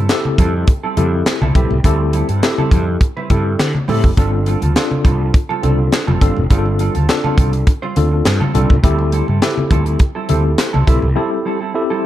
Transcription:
0.09 C4 E4 G4 A4, snare, clap, closed hi-hat
0.25 muted clean electric guitar stroke, high conga
0.38 F2 G3 C4 E4 A4, kick, closed hi-hat, low conga
0.54 E4 A4
0.67 kick, closed hi-hat, muted conga
0.83 G3 C4 E4 A4
0.97 F2 G3 C4 E4 G4 A4, closed hi-hat, high conga
1.13 muted clean electric guitar stroke
1.26 muted clean electric guitar stroke, snare, clap, closed hi-hat, muted conga
1.42 C2 G3 C4 E4 A4, muted conga, high conga
1.55 B1 G3 C4 E4 G4 A4 B4, kick, closed hi-hat, low conga
1.71 C2, muted clean electric guitar stroke, low conga
1.84 D2 G3 C4 E4 G4 A4, kick, closed hi-hat, muted conga
2.00 muted clean electric guitar stroke
2.13 G3 C4 E4 A4, closed hi-hat
2.29 G2 G3 C4 E4 A4, closed hi-hat
2.43 C4 E4 G4 A4, muted clean electric guitar stroke, snare, clap, closed hi-hat, muted conga
2.58 G3 C4 E4 A4, muted conga, high conga
2.71 F2 G3 C4 E4 A4, kick, closed hi-hat, low conga
2.88 muted clean electric guitar stroke
3.01 muted clean electric guitar stroke, kick, closed hi-hat, muted conga
3.17 G3 C4 E4 B4, muted conga
3.30 G2 G3 C4 E4 G4 A4, kick, closed hi-hat, high conga
3.46 muted clean electric guitar stroke
3.59 D3, muted clean electric guitar stroke, snare, clap, closed hi-hat
3.75 muted clean electric guitar stroke, high conga
3.88 A2 G3 C4 E4 G4 A4, open hi-hat, low conga
4.04 F#1, muted clean electric guitar stroke, kick, low conga
4.17 G1 G3 C4 D4 F4 A4, kick, closed hi-hat
4.33 muted clean electric guitar stroke
4.46 G3 C4 F4 A4, closed hi-hat
4.62 D2 G3 C4 F4 A4, closed hi-hat, high conga
4.76 C4 D4 F4 A4, muted clean electric guitar stroke, snare, clap, closed hi-hat, muted conga
4.91 muted clean electric guitar stroke, muted conga, high conga
5.04 C2 G3 C4 F4 A4, kick, closed hi-hat, low conga
5.20 G3 C4 F4 A4
5.34 muted clean electric guitar stroke, kick, closed hi-hat
5.49 G3 C4 F4 A4, muted conga
5.62 C2 G3 C4 D4 F4 A4, closed hi-hat, high conga
5.79 muted clean electric guitar stroke
5.92 muted clean electric guitar stroke, snare, clap, closed hi-hat
6.07 F1 G3 C4 F4 A4, muted conga, high conga
6.21 G1 G3 C4 D4 F4 A4 C5, kick, closed hi-hat, low conga
6.36 F1, muted clean electric guitar stroke, low conga
6.50 G1 G3 C4 D4 F4 G#4 A4, kick, closed hi-hat, muted conga
6.58 A4
6.66 muted clean electric guitar stroke, muted conga
6.79 G3 C4 F4 A4, closed hi-hat
6.95 D2 G3 C4 F4 A4, closed hi-hat, high conga
7.09 C4 D4 F4 A4, snare, clap, closed hi-hat
7.24 G3 C4 F4 A4, high conga
7.38 C2 G3 C4 F4 A4, kick, closed hi-hat, low conga
7.53 muted clean electric guitar stroke, closed hi-hat
7.67 muted clean electric guitar stroke, kick, closed hi-hat
7.82 G3 C4 F4 C5, muted conga
7.96 D2 C4 D4 F4 A4, muted clean electric guitar stroke, closed hi-hat, high conga
8.12 muted clean electric guitar stroke
8.25 G2, muted clean electric guitar stroke, snare, clap, closed hi-hat, muted conga
8.40 G3 C4 F4 A4, muted conga, high conga
8.54 C2 G3 C4 D4 F4 A4, closed hi-hat, low conga
8.70 C2, muted clean electric guitar stroke, kick, low conga
8.83 D2 G3 C4 E4 G4 A4, kick, closed hi-hat
8.99 muted clean electric guitar stroke, muted conga
9.12 G3 C4 E4 A4, closed hi-hat
9.28 G2 G3 C4 E4 A4, high conga
9.42 C4 E4 G4 A4, muted clean electric guitar stroke, snare, clap, closed hi-hat
9.57 muted clean electric guitar stroke, muted conga, high conga
9.70 D2 G3 C4 E4 A4, kick, closed hi-hat, low conga
9.86 G3 C4 E4 A4, closed hi-hat
9.99 muted clean electric guitar stroke, kick, closed hi-hat, muted conga
10.15 G3 C4 E4 A4
10.29 D2 G3 C4 E4 G4 A4, closed hi-hat, high conga
10.45 muted clean electric guitar stroke
10.58 muted clean electric guitar stroke, snare, clap, closed hi-hat
10.73 C2 G3 C4 E4 A4, muted conga, high conga
10.87 B1 G3 C4 E4 G4 A4 B4, kick, closed hi-hat, low conga
11.02 C2, muted clean electric guitar stroke, low conga
11.16 G3 C4 E4 G4 A4
11.32 muted clean electric guitar stroke
11.45 G3 C4 E4 A4
11.61 G3 C4 E4 A4
11.74 C4 E4 G4 A4, muted clean electric guitar stroke
11.90 G3 C4 E4 A4

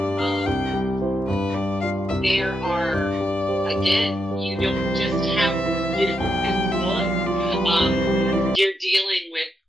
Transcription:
Already playing: G2 G3 D5
0.19 D4 B4 F5
0.46 C2 G5
0.74 G3
1.01 E4 C5
1.27 G2 B4
1.54 G3 D5
1.81 F4 D5 F5
2.09 C2 E5
2.37 G3 B4
2.64 E4 C5
2.93 G2 D5
3.21 G3
3.48 G4 C5
3.76 G2
4.03 G3
4.30 G4 B4
4.57 C2 E3 C5
4.85 G3
5.11 E4 D5
5.38 C5 E5
5.66 E4
5.93 G3 F5
6.19 B1 F3 G5
6.47 G3
6.72 F4 E5
6.99 D5 F5
7.26 F4 D5
7.53 G3 B4
7.78 C2 E3 C5
8.07 G3
8.33 E4 C5 D5

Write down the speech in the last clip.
Um, there are again, you don't just have you don't have one. Um, you're dealing with,